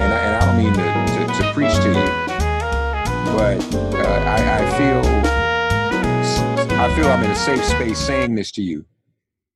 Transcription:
Already playing: A#3 A#4
0.07 E2
0.40 F#2, hi-hat pedal, ride
0.62 B3 B4
0.73 G#2 G#3 G#4, ride
0.95 F#3 B3 E4 A#4
1.07 A#2, hi-hat pedal, ride
1.28 B3 B4, ride
1.39 G#2 D#4 D#5, ride
1.61 A#3 D#4 E4 G#4 C#5 E5
1.72 F#2 C#4 C#5, hi-hat pedal, ride
1.94 G#3 B3 C#4 F#4 B4 C#5, ride
2.05 E2, ride
2.27 F#3 F#4, snare
2.38 D#2 G#3 G#4, hi-hat pedal, ride
2.60 A#3 A#4, ride
2.72 C#2, ride
2.94 G#3 G#4
3.05 A#1 B3 B4, hi-hat pedal, ride
3.25 B3 E4 A#4 D#5, snare, ride
3.38 B1, ride
3.58 muted upright bass stroke, snare
3.71 F#1 A3 D4 G4 C5, hi-hat pedal, ride
3.92 G#3 C#4 F#4 B4 C#5, ride
4.04 G#1 B3 B4, ride
4.37 A#1, hi-hat pedal, ride
4.48 G#1
4.57 E1 G#3 C#4 F#4 G#4 B4, ride
4.70 B1 F#3 F#4, ride
5.02 C#2 G#3 G#4, snare, hi-hat pedal, ride
5.23 A#3 A#4, snare, ride
5.36 E2
5.70 G#2, hi-hat pedal, ride
5.89 F#3 B3 E4 B4, muted upright bass stroke, snare
5.93 A#4
6.02 B2 G#3 G#4, ride
6.36 A#2 G#3 C#4 F#4 B4, hi-hat pedal, ride
6.56 C#4 C#5, ride
6.68 G#2 F#3 B3 E4 B4, ride
6.80 E2
6.90 C#2, kick
7.02 F#2 A#3 A#4, hi-hat pedal, ride
7.23 G#3 G#4, ride
7.34 E2 A#3 A#4, ride
7.56 G#3 G#4, snare, ride
7.67 D#2 B3 B4, hi-hat pedal, ride
7.89 C#4 C#5, ride
8.00 C#2, ride
8.22 ride

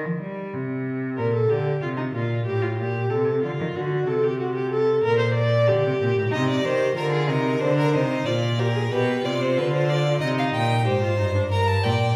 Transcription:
0.05 F3
0.21 G3
0.53 C3
1.17 A#2 A#4
1.34 A4
1.50 D3 G4
1.82 C3 F4
1.97 D#4
2.14 A#2 F4
2.46 A2 G4
2.62 F4
2.79 A#2 G4
3.10 C3 A4
3.43 D3 F4
3.60 D#3
3.75 D3 F#4
4.08 C3 A4
4.24 G4
4.40 F#4
4.55 G4
4.72 A4
5.04 A#2 A#4
5.19 C5
5.35 D5
5.68 D3 G4
5.85 C3
6.01 A#2
6.17 A2
6.32 C3 D#4 D#5
6.48 D5
6.64 D#3 G4 C5
6.96 D3 F4 A#4
7.12 G#4
7.28 C3 D#4 A#4
7.61 D3 D4 C5
7.78 A#4
7.93 C3 D#4 C5
8.26 A#2 F4 D5
8.59 G4 A#4
8.75 G#4
8.92 B2 G4 B4
9.24 C3 F4 D5
9.41 C5
9.57 D3 B4
9.73 C5
9.89 D5
10.21 C3 D#4 D#5
10.38 F5
10.54 A#2 G5
10.86 G#2 G4 C5
11.03 F4
11.19 G2 D#4
11.35 D4
11.51 G2 A#4 A#5
11.68 A5
11.84 A#2 D5 G5

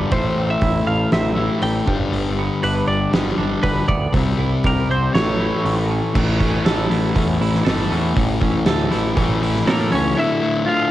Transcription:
Already playing: D3 G3 B3 D4 D5
0.11 A1 A2 E3 A3 C5, kick, open hi-hat
0.36 A1 C4
0.50 E5
0.61 A1 E4, kick, open hi-hat
0.87 A1 A3 F5
1.12 A1 C4 E5, snare, open hi-hat
1.35 A2 E3 A3 E4
1.59 A1 A2 E3 A3 G5, open hi-hat
1.85 G1 G2 D3 G3, kick
2.12 G1 G2, open hi-hat
2.38 B3
2.63 G1 D4 B4, open hi-hat
2.87 G1 G3 D5
3.11 G1 G2 D3 B3, snare, open hi-hat
3.15 G3
3.37 G1 G2 D3 G3 D4
3.63 G1 G3 B4, kick, open hi-hat
3.88 D2 B3 D5, kick
4.12 C2 C3 G3 C4, kick, open hi-hat
4.38 C2 E4
4.64 C2 G4 A#4, kick, open hi-hat
4.89 C2 C4 C5
5.13 A1 A2 E3 A3 C#5, snare, open hi-hat
5.40 E4
5.65 A1 A3, open hi-hat
5.91 C#4
6.14 A1 A2 E3 A3, kick, crash
6.39 A2 E3 A3 C#4, kick, open hi-hat
6.65 A1 A2 E3 A3 A4, snare, open hi-hat
6.89 A1 A2 E3 A3 E4, open hi-hat
7.14 E2 A2 E3 A3 C#4, kick, open hi-hat
7.40 A1 A2 E3 A3 E4, open hi-hat
7.54 snare
7.65 G1 A2 E3 A3 A4, snare, open hi-hat
7.90 E2 A2 E3 A3 C#4, open hi-hat
8.15 A1 A2 E3 A3, kick, open hi-hat
8.41 A1 A2 E3 A3 C#4, kick, open hi-hat
8.65 D2 A2 E3 A3 A4, snare, open hi-hat
8.89 A2 E3 A3 E4, snare, open hi-hat
8.93 A1
9.16 A1 A2 E3 A3 C#4, kick, open hi-hat
9.41 A1 A2 E3 A3 E4, open hi-hat
9.56 snare
9.67 A2 E3 A3 A#3 A4 A#4, snare, open hi-hat
9.92 C#2 A2 E3 A3 C#4 C#5, open hi-hat
10.16 D2 A2 D3 E4 E5
10.41 D2 A2 D3
10.66 D2 A2 D3 F4 F5

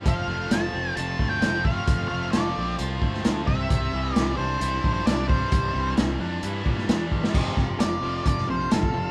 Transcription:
Already playing: C4
0.05 F1 F3 F5, kick, closed hi-hat
0.28 F1 A3
0.51 F1 F3 A5, snare, closed hi-hat
0.73 F1 C4
0.96 F1 F3 F4 A5, closed hi-hat
1.19 D2 A3 C4, kick
1.29 G5
1.41 F1 F3 C4, snare, closed hi-hat
1.64 A3 F5, kick
1.88 F1 F3, kick, closed hi-hat
2.08 F1 A3 F5
2.32 F1 F3 D5, snare, closed hi-hat
2.56 A#1 C4
2.78 C2 F3 F4, closed hi-hat
3.01 D2 A3 C4, kick
3.14 snare
3.24 D2 F3 C4, snare, closed hi-hat
3.47 C2 C3 E5, kick
3.70 C2 C3, kick, closed hi-hat
3.92 C2 E3 G3
4.14 C2 E3 D5, snare, closed hi-hat
4.37 C2 D4 C5
4.61 C2 E3 E4, closed hi-hat
4.84 A#1 G3 D4, kick
4.94 C5
5.06 C2 E3 D4 D5, snare, closed hi-hat
5.28 G3 C5, kick
5.52 C2 C3, kick, closed hi-hat
5.75 C2 E3 G3
5.97 C2 E3, snare, closed hi-hat
6.20 F2 D4
6.43 G2 E3 E4, closed hi-hat
6.66 A#2 G3 D4, kick
6.78 snare
6.88 E2 E3 D4, snare, closed hi-hat
7.11 G3, kick
7.24 snare
7.33 F1 F2 C3 F3 F4 A4 C5 F5, kick, crash
7.57 F1 F2 C3, kick, snare
7.79 F1 F2 C3 D5, snare, closed hi-hat
8.02 F1 F2 C3 F3
8.24 F1 F2 C3 D5, kick, closed hi-hat
8.38 snare
8.47 A#1 F2 C3 C5
8.70 F1 F2 C3 A4, snare, closed hi-hat
8.83 kick
8.94 F1 F2 C3

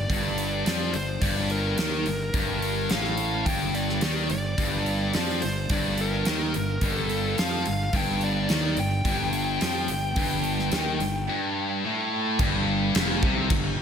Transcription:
Already playing: D5
0.09 G1 G2, kick, open hi-hat
0.38 open hi-hat
0.66 F2 F3 D5, snare, open hi-hat
0.93 G1 G2 C5, open hi-hat
1.22 G1 G2 D5, kick, open hi-hat
1.50 A#4, open hi-hat
1.78 D#2 D#3, snare, open hi-hat
2.06 G1 G2, open hi-hat
2.34 G1 G2, kick, open hi-hat
2.62 open hi-hat
2.90 A1 A2 F5, snare, open hi-hat
3.05 snare
3.17 open hi-hat
3.46 G1 G2 G5, kick, open hi-hat
3.75 D5, open hi-hat
3.89 snare
4.01 D#2 D#3, snare, open hi-hat
4.30 G1 G2 D5, open hi-hat
4.58 G1 G2, kick, open hi-hat
4.86 open hi-hat
5.14 F2 F3 D5, snare, open hi-hat
5.29 snare
5.42 G1 G2 C5, open hi-hat
5.69 G1 G2 D5, kick, open hi-hat
5.98 A#4, open hi-hat
6.25 D#2 D#3, snare, open hi-hat
6.54 G1 G2, open hi-hat
6.81 G1 G2, kick, open hi-hat
6.94 A4
7.09 open hi-hat
7.38 F2 F3 F5, snare, open hi-hat
7.66 G1 G2, open hi-hat
7.93 G1 G2 G5, kick, open hi-hat
8.21 D5, open hi-hat
8.49 D#2 D#3, snare, open hi-hat
8.77 G1 G2 G5, open hi-hat
9.05 G1 G2, kick, open hi-hat
9.33 open hi-hat
9.61 F2 F3, snare, open hi-hat
9.88 G1 G2, open hi-hat
10.16 G1 G2, kick, open hi-hat
10.44 open hi-hat
10.59 snare
10.72 D#2 D#3, snare, open hi-hat
11.00 G1 G2, open hi-hat
11.30 G2
11.85 A2
12.39 G1 G2, kick, crash
12.95 F1 F2, snare, crash
13.23 C2 C3, kick
13.50 G1 G2, kick, crash

